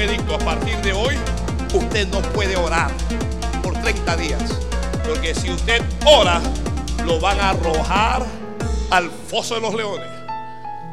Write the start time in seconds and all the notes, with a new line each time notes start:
Already playing: A#2 F3
0.08 A#1 A#3, closed hi-hat, ride
0.19 C4, kick, closed hi-hat, ride
0.29 A#1, closed hi-hat, ride
0.40 A#1 A#3, open hi-hat, ride
0.51 A#1 A#3, closed hi-hat, ride
0.62 C4, kick, closed hi-hat, ride
0.73 A#1 F4, closed hi-hat, ride
0.83 A#1 A#3, open hi-hat, ride
0.94 A#1, closed hi-hat, ride
1.05 kick, closed hi-hat, ride
1.16 A#1 A#3, closed hi-hat, ride
1.26 A#1 C4, open hi-hat, ride
1.37 A#1, closed hi-hat, ride
1.48 A#3, kick, closed hi-hat, ride
1.59 A#1 C4, closed hi-hat, ride
1.70 A#1, open hi-hat, ride
1.80 A#1 A#3, closed hi-hat, ride
1.91 C4, kick, closed hi-hat, ride
2.02 A#1, closed hi-hat, ride
2.13 A#1 A#3, open hi-hat, ride
2.24 A#1 C4, closed hi-hat, ride
2.34 kick, closed hi-hat, ride
2.45 A#1 A#3, closed hi-hat, ride
2.56 A#1 C4, open hi-hat, ride
2.67 A#1, closed hi-hat, ride
2.78 A#3, kick, closed hi-hat, ride
2.88 A#1 C4, closed hi-hat, ride
2.99 A#1, open hi-hat, ride
3.10 A#1 A#3, closed hi-hat, ride
3.21 C4, kick, closed hi-hat, ride
3.32 A#1, closed hi-hat, ride
3.42 A#1 A#3, open hi-hat, ride
3.53 A#1 C4, closed hi-hat, ride
3.64 kick, closed hi-hat, ride
3.75 A#1 A#3, closed hi-hat, ride
3.85 A#1 C4, open hi-hat, ride
3.96 A#1, closed hi-hat, ride
4.07 A#3, kick, closed hi-hat, ride
4.18 A#1 C4, closed hi-hat, ride
4.29 A#1, open hi-hat, ride
4.40 A#1 A#3, closed hi-hat, ride
4.50 C4, kick, closed hi-hat, ride
4.61 A#1, closed hi-hat, ride
4.72 A#1 A#3, open hi-hat, ride
4.83 A#1 C4, closed hi-hat, ride
4.93 kick, closed hi-hat, ride
5.04 A#1 A#3, closed hi-hat, ride
5.15 A#1 C4, open hi-hat, ride
5.26 A#1, closed hi-hat, ride
5.37 A#3, kick, closed hi-hat, ride
5.47 A#1 C4, closed hi-hat, ride
5.58 A#1, open hi-hat, ride
5.69 A#1 A#3, closed hi-hat, ride
5.80 C4, kick, closed hi-hat, ride
5.91 A#1, closed hi-hat, ride
6.01 A#1 A#3, open hi-hat, ride
6.12 A#1 C4, closed hi-hat, ride
6.23 kick, closed hi-hat, ride
6.34 A#1 A#3, closed hi-hat, ride
6.44 A#1 C4, open hi-hat, ride
6.55 A#1, closed hi-hat, ride
6.66 A#3, kick, closed hi-hat, ride
6.77 A#1 C4, closed hi-hat, ride
6.88 A#1, open hi-hat, ride
6.99 A#1 A#3, closed hi-hat, ride
7.09 C4, kick, closed hi-hat, ride
7.20 A#1, closed hi-hat, ride
7.31 A#1 C#4, open hi-hat, ride
7.42 A#1 A#3, closed hi-hat, ride
7.52 kick, closed hi-hat, ride
7.63 A#1 F4, closed hi-hat, ride
7.74 A#1 A#3, open hi-hat, ride
7.85 A#1, closed hi-hat, ride
7.96 A#1 A#3, kick, snare
8.60 A#1 A#3, kick, crash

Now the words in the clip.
edicto. A partir de hoy, usted no puede orar por 30 días. Porque si usted ora, lo van a arrojar al foso de los leones.